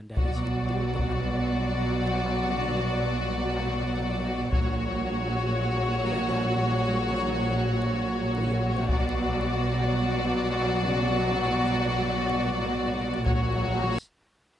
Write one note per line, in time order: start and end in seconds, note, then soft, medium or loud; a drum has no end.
0.17 4.49 B1 soft
0.17 4.50 B2 soft
0.17 4.50 F#3 soft
0.17 4.50 F#4 soft
0.17 4.50 D5 soft
0.17 taiko soft
0.99 taiko soft
4.52 8.90 A#1 soft
4.52 8.90 A#2 medium
4.52 8.86 F#3 soft
4.52 8.86 F#4 soft
4.52 8.85 C#5 medium
4.52 taiko soft
8.88 13.26 B1 soft
8.88 13.26 B2 medium
8.88 13.22 F#3 medium
8.88 13.23 F#4 medium
8.88 13.22 D5 medium
8.88 taiko soft
13.25 13.98 A#1 soft
13.25 13.98 A#2 medium
13.25 13.98 F#3 medium
13.25 13.98 F#4 medium
13.25 13.98 C#5 medium
13.25 taiko soft